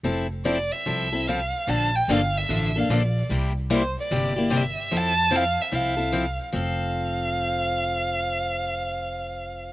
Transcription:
X:1
M:4/4
L:1/16
Q:"Swing" 1/4=148
K:F
V:1 name="Violin"
z4 d2 e6 f4 | a2 g2 f2 e4 f2 d3 z | z4 c2 d6 e4 | a4 f2 e2 f6 z2 |
f16- | f16 |]
V:2 name="Steel-string acoustic guitar"
[F,CEA]2 z2 [F,CEA]2 z2 [F,CEA]2 [CEA]2 [F,CEA]2 z2 | [D,F,B,DA]2 z2 [D,F,B,DA]2 z2 [D,F,B,DA]2 [B,DA]2 [D,F,B,DA]2 z2 | [C,G,B,EG]2 z2 [C,G,B,EG]2 z2 [C,G,B,EG]2 [B,EG]2 [C,G,B,EG]2 z2 | [F,CEA]2 z2 [F,CEA]2 z2 [F,CEA]2 [CEA]2 [F,CEA]2 z2 |
[F,CA]16- | [F,CA]16 |]
V:3 name="Upright bass" clef=bass
F,,,8 C,,8 | B,,,4 G,,,4 A,,,4 B,,,4 | C,,8 G,,,8 | F,,8 C,,8 |
F,,,16- | F,,,16 |]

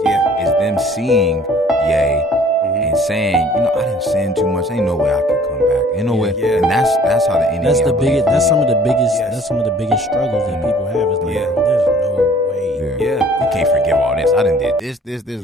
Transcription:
X:1
M:4/4
L:1/16
Q:1/4=146
K:Em
V:1 name="Grand piano"
g2 e2 d3 e z2 B4 d2 | e3 d3 e6 d4 | f2 d2 c3 d z2 A4 c2 | d3 c3 B8 A2 |
g2 e2 d3 e z2 B4 d2 | e3 d3 e6 d4 | f2 d2 c3 d z2 A4 c2 | d3 c3 B8 A2 |
g2 e2 d3 e z2 B4 d2 |]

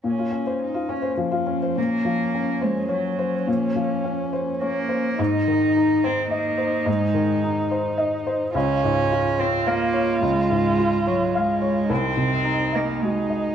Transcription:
X:1
M:3/4
L:1/16
Q:1/4=107
K:Bbm
V:1 name="Felt piano"
B,, F D c2 F D c F, F D c | B,,2 F,2 D2 c2 d2 c2 | B,,2 F,2 D2 c2 d2 c2 | A,,2 E,2 E2 c2 e2 c2 |
A,,2 E,2 E2 c2 e2 c2 | D,,2 A,,2 F2 d2 f2 d2 | D,,2 A,,2 F2 d2 f2 d2 | C,,2 C,2 E2 e2 G2 e2 |]
V:2 name="Viola"
z12 | D12- | D12 | E12- |
E12 | F12- | F12 | E12 |]
V:3 name="Cello"
D4 E2 D2 F,4 | B,6 A,2 G,4 | F,6 z2 B,4 | E6 C2 B,4 |
A,6 z6 | D6 C2 B,4 | A,6 G,2 A,4 | C6 B,2 A,4 |]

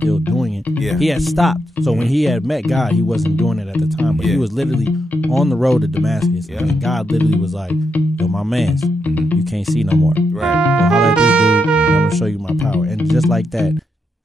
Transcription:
X:1
M:4/4
L:1/16
Q:"Swing 16ths" 1/4=122
K:Dblyd
V:1 name="Trumpet"
z16 | z16 | z16 | z16 |
z16 | z4 F4 A2 B4 B2- | B2 z12 z2 |]
V:2 name="Clean electric guitar" clef=bass
E,2 F,2 z E, D, F,2 E, E, F,2 z E,2 | z2 F,2 z E, D, F,2 E, E, F,2 z E,2 | E,2 F,2 z E, D, F,2 E, E, F,2 z E,2 | E,2 F,2 z E, D, F,2 E, E, F,2 z E,2 |
E,2 F,2 z E, D, F,2 E, E, F,2 z E,2 | E,2 F,2 z E, D, F,2 E, E, F,2 z E,2 | E,2 F,2 z E, D, F,2 E, E, F,2 z E,2 |]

